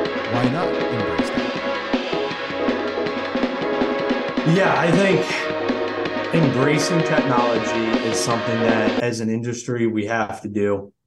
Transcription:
<<
  \new Staff \with { instrumentName = "String section" } { \time 4/4 \key cis \dorian \tempo 4 = 160 <cis' e' gis' b' cis''>8. <cis' e' gis' b' cis''>2.~ <cis' e' gis' b' cis''>16 | <cis' e' gis' b' cis''>8. <cis' e' gis' b' cis''>2.~ <cis' e' gis' b' cis''>16 | <cis' e' gis' b' cis''>8. <cis' e' gis' b' cis''>2.~ <cis' e' gis' b' cis''>16 | <dis' fis' ais' cis'' dis''>8. <dis' fis' ais' cis'' dis''>2.~ <dis' fis' ais' cis'' dis''>16 |
<dis' fis' ais' cis'' dis''>8. <dis' fis' ais' cis'' dis''>2.~ <dis' fis' ais' cis'' dis''>16 | <dis' fis' ais' cis'' dis''>8. <dis' fis' ais' cis'' dis''>2.~ <dis' fis' ais' cis'' dis''>16 | }
  \new Staff \with { instrumentName = "Grand piano" } { \time 4/4 \key cis \dorian r4. <b dis' e' gis'>8 <b dis' e' gis'>16 r16 <b dis' e' gis'>16 r4 r16 | r4. <b dis' e' gis'>16 r4 <b dis' e' gis'>8 <b dis' e' gis'>16 r16 <b dis' e' gis'>16 | r4. <b dis' e' gis'>8 <b dis' e' gis'>16 r16 <b dis' e' gis'>16 r4 r16 | r4. <cis' eis' fis' ais'>16 r4 <cis' eis' fis' ais'>8 <cis' eis' fis' ais'>16 r16 <cis' eis' fis' ais'>16 |
r4. <cis' eis' fis' ais'>8 <cis' eis' fis' ais'>16 r16 <cis' eis' fis' ais'>16 r4 r16 | r4. <cis' eis' fis' ais'>16 r4 <cis' eis' fis' ais'>8 <cis' eis' fis' ais'>16 r16 <cis' eis' fis' ais'>16 | }
  \new Staff \with { instrumentName = "Sub bass" } { \clef bass \time 4/4 \key cis \dorian fis,8. b,,8. gis,,4 r4. | cis,4 r8 gis,,4 fis,4.~ | fis,8. b,,8. gis,,4 r4 b,,8 | dis,4 r8 dis,,4 gis,4.~ |
gis,8. cis,8. dis,,4 r4. | dis,4 r8 dis,,4 gis,4. | }
  \new DrumStaff \with { instrumentName = "Drums" } \drummode { \time 4/4 <bd cymr>16 sn16 cymr16 sn16 <cymr sn>16 sn16 <bd cymr>16 sn16 <bd cymr>8 <bd cymr>8 <cymr sn>16 sn16 <hho sn>16 sn16 | <bd cymr>16 sn16 cymr8 <hho sn>16 sn16 <bd cymr>8 <bd cymr>8 <bd cymr>8 <cymr sn>16 cymr16 cymr8 | <bd cymr>16 sn16 cymr16 sn16 <cymr sn>16 sn16 <bd cymr>16 sn16 <cymr sn>16 sn16 <bd cymr>16 <cymr sn>16 sn16 <bd cymr>16 <cymr sn>16 sn16 | <bd cymr>16 sn16 cymr8 <hho sn>16 sn16 <bd cymr>8 <bd cymr>8 <bd cymr>8 <cymr sn>16 cymr16 cymr8 |
<bd cymr>16 sn16 cymr16 sn16 <cymr sn>16 sn16 <bd cymr>16 sn16 <bd cymr>8 <bd cymr>8 <cymr sn>16 sn16 <hho sn>16 sn16 | <bd cymr>16 sn16 cymr8 <hho sn>16 sn16 <bd cymr>8 <bd cymr>4 <cymr sn>16 cymr16 <hho sn>16 <hho sn>16 | }
>>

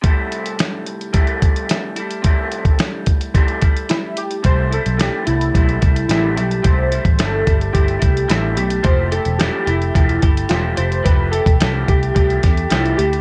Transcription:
<<
  \new Staff \with { instrumentName = "Synth keys" } { \time 4/4 \key c \major \tempo 4 = 109 r1 | r2. e'8 g'8 | c''8 a'8 g'8 e'4. e'8 g'8 | c''4 a'4 g'4 e'8 g'8 |
c''8 a'8 g'8 e'4. f'8 c''8 | b'8 a'4 g'8 g'4 e'8 g'8 | }
  \new Staff \with { instrumentName = "Clean electric guitar" } { \time 4/4 \key c \major <c g a e'>2 <c g a e'>4. <g a e'>8 | <c g a e'>2 <c g a e'>8 <g a e'>4. | <c g a e'>8 <g a e'>8 <c g a e'>8 <g a e'>8 <c g a e'>8 <g a e'>8 <c g a e'>8 <g a e'>8 | <c g a e'>8 <g a e'>8 <c g a e'>8 <g a e'>8 <c g a e'>8 <g a e'>8 <c g a e'>8 <g a e'>8 |
<f a e' g'>8 <a e' g'>8 <f a e' g'>8 <a e' g'>8 <f a e' g'>8 <a e' g'>8 <f a e' g'>8 <a e' g'>8 | <f a e' g'>8 <a e' g'>8 <f a e' g'>8 <a e' g'>8 <f a e' g'>8 <a e' g'>8 <f a e' g'>8 <a e' g'>8 | }
  \new Staff \with { instrumentName = "Picked electric bass" } { \clef bass \time 4/4 \key c \major r1 | r1 | c,8. b,,8 r16 c,8 b,,8 c,8 a,,8 b,,8 | c,8. a,,16 g,,8 g,,8 g,,8 c,8 a,,8 b,,8 |
f,,8. e,,8 r16 f,,8 e,,8 g,,8 e,,8 f,,8 | f,,8. e,,16 c,8 c,8 c,8 e,8 c,8 d,8 | }
  \new DrumStaff \with { instrumentName = "Drums" } \drummode { \time 4/4 <hh bd>8 hh16 hh16 <hh sn>8 hh16 hh16 <hh bd>16 hh16 <hh bd>16 hh16 <hh sn>8 hh16 hh16 | <hh bd>8 hh16 <hh bd>16 <hh sn>8 <hh bd>16 hh16 <hh bd>16 hh16 <hh bd>16 hh16 <hh sn>8 hh16 hh16 | <hh bd>8 hh16 hh16 <hh sn>8 hh16 hh16 <hh bd>16 hh16 <hh bd>16 hh16 <hh sn>8 hh16 hh16 | <hh bd>8 hh16 <hh bd>16 <hh sn>8 <hh bd>16 hh16 <hh bd>16 hh16 <hh bd>16 hh16 <hh sn>8 hh16 hh16 |
<hh bd>8 hh16 hh16 <hh sn>8 hh16 hh16 <hh bd>16 hh16 <hh bd>16 hh16 <hh sn>8 hh16 hh16 | <hh bd>8 hh16 <hh bd>16 <hh sn>8 <hh bd>16 hh16 <hh bd>16 hh16 <hh bd sn>16 hh16 <hh sn>16 hh16 hh16 hh16 | }
>>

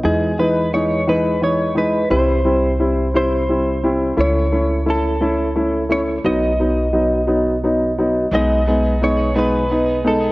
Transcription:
<<
  \new Staff \with { instrumentName = "Clean electric guitar" } { \time 6/8 \key b \mixolydian \tempo 4. = 58 gis'8 b'8 cis''8 b'8 cis''8 b'8 | c''4. c''4 r8 | cis''4 a'4 r8 cis''8 | dis''4. r4. |
dis''4 cis''8 b'4 a'8 | }
  \new Staff \with { instrumentName = "Clean electric guitar" } { \time 6/8 \key b \mixolydian r2. | r2. | r2. | r2. |
<b, fis b dis' gis'>8 <fis b dis' gis'>16 <b dis' gis'>8 <b dis' gis'>16 <b, fis b dis' gis'>8 <fis b dis' gis'>16 <b dis' gis'>8 <b dis' gis'>16 | }
  \new Staff \with { instrumentName = "Upright piano" } { \time 6/8 \key b \mixolydian <e gis dis'>8 <e gis dis'>8 <e gis dis'>8 <e gis dis'>8 <e gis dis'>8 <e gis dis'>8 | <g c' e'>8 <g c' e'>8 <g c' e'>8 <g c' e'>8 <g c' e'>8 <g c' e'>8 | <a cis' e'>8 <a cis' e'>8 <a cis' e'>8 <a cis' e'>8 <a cis' e'>8 <a cis' e'>8 | <fis b dis'>8 <fis b dis'>8 <fis b dis'>8 <fis b dis'>8 <fis b dis'>8 <fis b dis'>8 |
<gis b dis'>8 <gis b dis'>8 <gis b dis'>8 <gis b dis'>8 <b dis'>8 <gis b dis'>8 | }
  \new Staff \with { instrumentName = "Upright bass" } { \clef bass \time 6/8 \key b \mixolydian e,2. | c,2. | cis,2. | b,,2. |
b,,2. | }
>>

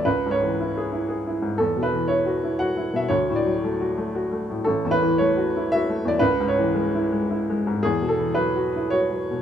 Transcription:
<<
  \new Staff \with { instrumentName = "Upright piano" } { \time 3/4 \key cis \phrygian \tempo 4 = 116 b'8 cis''2 r8 | a'8 b'8 cis''4 fis''8. e''16 | cis''8 d''2 r8 | a'8 b'8 cis''4 e''8. d''16 |
b'8 cis''2 r8 | gis'8 a'8 b'4 cis''4 | }
  \new Staff \with { instrumentName = "Upright piano" } { \clef bass \time 3/4 \key cis \phrygian \tuplet 3/2 { cis,8 gis,8 e8 e'8 gis'8 e'8 gis'8 e'8 gis,8 } | \tuplet 3/2 { e,8 b,8 e8 e'8 fis'8 e'8 fis'8 e'8 b,8 } | \tuplet 3/2 { d,8 a,8 fis8 a8 fis'8 a8 fis'8 a8 a,8 } | \tuplet 3/2 { a,,8 e,8 e8 a8 fis'8 e'8 fis'8 a8 e,8 } |
\tuplet 3/2 { cis,8 gis,8 e8 gis8 e'8 gis8 e'8 gis8 gis,8 } | \tuplet 3/2 { e,8 b,8 e8 fis8 fis'8 e'8 fis'8 fis8 b,8 } | }
>>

